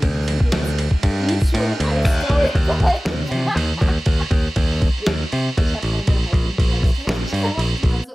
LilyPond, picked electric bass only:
\new Staff \with { instrumentName = "Picked electric bass" } { \clef bass \time 4/4 \key c \dorian \tempo 4 = 119 d,4 d,4 g,4 a,8 d,8 | ees,8 ees,8 ees,4 ees,8 c8 ees,8 ees,8 | ees,8 ees,8 ees,4 ees,8 c8 ees,8 a,,8 | bes,,8 bes,,8 bes,,4 bes,,8 g,8 bes,,8 bes,,8 | }